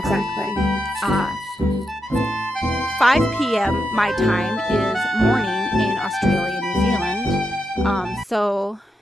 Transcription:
<<
  \new Staff \with { instrumentName = "Violin" } { \time 4/4 \key g \mixolydian \tempo 4 = 116 b''2.~ b''8 r8 | c'''2. b''4 | a''2 a''2 | g''1 | }
  \new Staff \with { instrumentName = "Bandoneon" } { \time 4/4 \key g \mixolydian a''4 g''8. a''16 b''4 r8 a''16 b''16 | a''8. g''4 e''16 e''4 r8 d''16 c''16~ | c''8. e''8. fis''4 g''8 a''8 fis''16 g''16~ | g''8. b''8. a''8 g''4 r8 a''16 b''16 | }
  \new Staff \with { instrumentName = "Nylon-string guitar" } { \time 4/4 \key g \mixolydian <d g b d' g'>8 r8 <d g b d' g'>8 r8 <d g b d' g'>8 r8 <d g b d' g'>8 r8 | <c e b c' e'>8 r8 <c e b c' e'>8 r8 <c e b c' e'>8 r8 <c e b c' e'>8 r8 | <d a c' fis'>8 r8 <d a c' fis'>8 r8 <d a c' fis'>8 r8 <d a c' fis'>8 r8 | <d g b d' g'>8 r8 <d g b d' g'>8 r8 <d g b d' g'>8 r8 <d g b d' g'>8 r8 | }
  \new Staff \with { instrumentName = "Double bass" } { \clef bass \time 4/4 \key g \mixolydian g,,8 r8 d,8 r8 g,,8 r8 d,8 r8 | a,,8 r8 e,,8 r8 a,,8 r8 e,,8 g,,8 | a,,8 r8 a,,8 r8 a,,8 r8 a,,8 r8 | g,,8 r8 d,8 r8 g,,8 r8 d,8 bes,,8 | }
>>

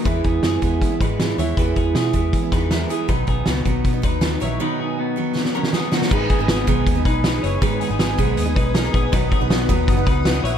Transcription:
<<
  \new Staff \with { instrumentName = "String machine" } { \time 4/4 \key gis \minor \tempo 4 = 159 << { r1 | r1 | r1 | r1 |
<b' dis'''>1~ | <b' dis'''>1~ | <b' dis'''>1 | } \\ { r1 | r1 | r1 | r1 |
gis''1~ | gis''1 | fis''1 | } >> }
  \new Staff \with { instrumentName = "Clean electric guitar" } { \time 4/4 \key gis \minor <e' b'>8 <b gis'>8 <b gis'>4. <dis' b'>4 <e' cis''>8 | <e' b'>8 <b gis'>8 <b gis'>4. <dis' b'>8 <e' ais'>8 <b gis'>8 | <dis' b'>8 <b gis'>8 <b fis'>4. <dis' b'>4 <e' cis''>8 | <dis' b'>8 <b gis'>8 <b fis'>4. <cis' ais'>8 <b gis'>8 <ais fis'>8 |
<dis' b'>8 <b gis'>8 <b gis'>4. <dis' b'>4 <e' cis''>8 | <dis' b'>8 <b gis'>8 <b gis'>4. <dis' b'>8 <dis' ais'>8 <b gis'>8 | <dis' b'>8 <b gis'>8 <b fis'>4. <dis' b'>4 <e' cis''>8 | }
  \new Staff \with { instrumentName = "Steel-string acoustic guitar" } { \time 4/4 \key gis \minor <e gis b e'>4. <e gis b e'>8. <gis b e'>16 <e gis b e'>8 <e gis b e'>8 <e gis b e'>8 | <e gis b e'>4. <e gis b e'>8. <gis b e'>16 <e gis b e'>8 <e gis b e'>8 <e gis b e'>8 | <b, dis fis b dis'>4. <dis fis b dis'>8. <fis b dis'>16 <dis fis b dis'>8 <dis fis b dis'>8 <dis fis b dis'>8 | <b, dis fis b dis'>4. <dis fis b dis'>8. <fis b dis'>16 <dis fis b dis'>8 <dis fis b dis'>8 <dis fis b dis'>8 |
<gis, dis gis b dis'>8. <gis b dis'>8. <gis, dis gis b dis'>8. <gis b dis'>4 <gis b dis'>8. | <gis, dis gis b dis'>8. <gis b dis'>8. <gis, dis gis b dis'>8. <gis b dis'>4 <gis b dis'>8. | <b, dis fis b dis'>8. <fis b dis'>8. <b, dis fis b dis'>8. <fis b dis'>4 <fis b dis'>8. | }
  \new Staff \with { instrumentName = "Fingered electric bass" } { \clef bass \time 4/4 \key gis \minor e,8 e,8 fis,8 e,8 e8 gis,4 dis,8 | e,8 e,8 b,8 e,8 e8 e,4 r8 | b,,8 b,,8 cis,8 b,,8 b,8 dis,4 ais,,8 | r1 |
gis,,8 r16 gis,,8. b,,8 dis,8 b,,4 fis,,8 | gis,,8 r16 gis,,8. b,,8 dis,8 b,,4 ais,,8 | b,,8 r16 b,,8. dis,8 fis,,8 cis,4 ais,,8 | }
  \new DrumStaff \with { instrumentName = "Drums" } \drummode { \time 4/4 <hh bd>8 <hh bd>8 <hh sn>8 <hh bd>8 <hh bd>8 <hh bd>8 <hh sn>8 hh8 | <hh bd>8 <hh bd>8 <hh sn>8 <hh bd>8 <hh bd>8 <hh bd sn>8 <hh sn>8 hh8 | <hh bd>8 <hh bd>8 <hh sn>8 <hh bd>8 <hh bd>8 <hh bd>8 <hh sn>8 hh8 | r4 r4 sn16 sn8 sn16 sn8 sn16 sn16 |
<cymc bd>8 <hh bd>8 <hh sn>8 <hh bd>8 <hh bd>8 <hh bd>8 <hh sn>8 hh8 | <hh bd>8 hh8 <hh sn>8 <hh bd>8 hh8 <hh bd>8 <hh sn>8 <hh bd>8 | <hh bd>8 <hh bd>8 <hh sn>8 <hh bd>8 <hh bd>8 <hh bd>8 <hh sn>8 hh8 | }
>>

